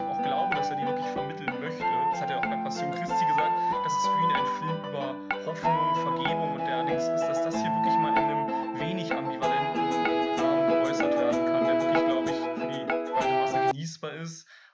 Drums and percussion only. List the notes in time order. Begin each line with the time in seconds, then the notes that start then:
0.36 bombo rim
0.52 bombo rim, bombo low
0.85 bombo rim
1.16 bombo low
1.32 bombo rim
1.48 bombo rim
1.80 bombo rim, bombo low
2.43 bombo rim, bombo low
2.76 bombo rim
3.07 bombo low
3.38 bombo rim
3.70 bombo rim, bombo low
4.35 bombo rim, bombo low
4.67 bombo rim
5.31 bombo rim
5.62 bombo rim, bombo low
6.25 bombo rim, bombo low
6.58 bombo rim
6.91 bombo low
7.54 bombo low
7.70 bombo rim
8.01 bombo rim
8.17 bombo rim, bombo low
8.48 bombo rim
8.79 bombo low
9.11 bombo rim
9.42 bombo rim, bombo low, shaker
9.75 shaker
9.91 shaker
10.05 bombo rim
10.22 shaker
10.37 bombo low, shaker
10.53 bombo rim
10.85 bombo rim, shaker
11.00 bombo rim
11.16 shaker
11.32 bombo rim, bombo low, shaker
11.64 shaker
11.80 shaker
11.95 bombo rim
12.10 shaker
12.26 bombo low, shaker
12.42 bombo rim
12.73 bombo rim, shaker
12.90 bombo rim
13.05 shaker
13.20 bombo rim, bombo low, shaker
13.52 shaker
13.68 shaker